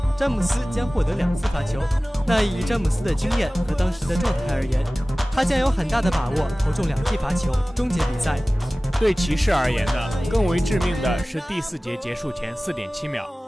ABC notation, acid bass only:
X:1
M:4/4
L:1/16
Q:"Swing 16ths" 1/4=128
K:Fm
V:1 name="Acid bass" clef=bass
F,, z F,,, F, B,,2 F,, F, A,, C, F, F,, F,, A,, B,, A,, | F,, z F,,, F, B,,2 F,, F, A,, C, F,,, C, F,, E,, F, F, | F,, z F,,, F, B,,2 F,, F, A,, C, F,,, C, F,, E,, F, F, | F,, z F,,, F, B,,2 F,, F, A,, C, F,,, C, F,, E,, F, F, |
F,, z F,,, F, B,,2 F,, F, A,, C, F,,, C, F,, E,, F, F, | F,, z F,,, F,, B,,2 F,, F, A,, C, F,,, C, F,, E,, F, F, |]